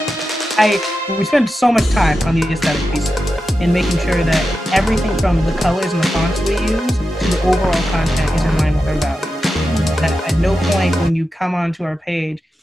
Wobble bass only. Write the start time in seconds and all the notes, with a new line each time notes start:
1.78 F1
2.74 G1
3.60 G#1
4.23 F1
4.97 F1
5.19 F1
6.15 G1
7.00 G#1
8.59 C#2
9.55 D#2
10.40 F2
11.04 C#2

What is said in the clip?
I we spend so much time on the aesthetic piece of it and making sure that everything from the colors and the fonts we use to the overall content is in line with our values. Mm. At no point when you come onto our page